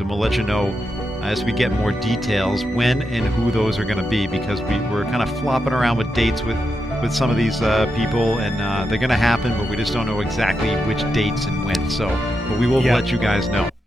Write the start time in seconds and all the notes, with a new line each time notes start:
Already playing: D3 D4 G4 A#4
0.23 B1 B2 D3 F#3 B3 D4 F#4 B4 D5 F#5 F#6, taiko
0.60 B1 B2 D4 F#4 A4 B4 E5, taiko low-mid
0.98 B1 B3 D4 F#4 B4 F#5
1.34 B1 G3 B3 D4 F#4 D5 G6
1.71 B1 B2 B3 D4 F#4 B4 F#5 B6, taiko
2.09 B1 B3 D4 F#4 A4 E5
2.46 B3
2.83 B1 B2 D4 F#4 D5
3.19 B1 B2 F#3 B3 D4 F#4 B4 D5 F#5 F#6, taiko
3.57 B1 B2 D4 F#4 A4 B4 E5, taiko low-mid
3.94 B1 B3 D4 F#4 B4 F#5
4.31 B1 E3 B3 D4 F#4 D5 E6
4.67 B1 B2 D3 B3 D4 F#4 B4 F#5 D6, taiko
5.05 B1 B3 D4 F#4 A4 E5
5.42 B3
5.78 B1 B2 D4 F#4 D5
6.16 D1 D2 D3 A3 D4 F#4 A4 D5 F#5 D6, taiko
6.53 D2 D4 G4 C#5 F#5, taiko low-mid
6.90 D2 D3 A3 D4 F#4 A4 D5 E5
7.27 D2 D3 F#3 A3 D4 F#4 A4 F#6
7.63 D2 D3 A3 D4 F#4 A4 D5 A6, taiko
8.01 D2 D3 A3 D4 G4 C#5 F#5
8.38 D3
8.75 D2 F#3 D4 F#4 A4
9.11 D1 D2 D3 F#3 A3 D4 F#4 A4 D5 F#5 F#6, taiko
9.49 D2 D4 G4 C#5 F#5, taiko low-mid
9.86 D2 D3 A3 D4 F#4 A4 D5
10.24 D2 D3 E3 A3 D4 F#4 A4 E6
10.60 D2 D3 D4 F#4 A4 D5 D6, taiko
10.97 D2 D3 A3 D4 G4 C#5 F#5, taiko mid
11.35 D3, taiko mid
11.72 D2 F#3 D4 F#4 A4, taiko low
12.08 A#1 A#2 F3 A#3 D4 F4 A#4 D5 F6, taiko
12.45 A#1 A#2 A#3 D4 F4 A4 C5, taiko low-mid
12.83 A#1 A#3 D4 F4 A#4 D5
13.20 A#1 A#3 D4 F4 A#4 A#6
13.56 A#1 A#2 A#3 D4 F4 A#4 D5 D7, taiko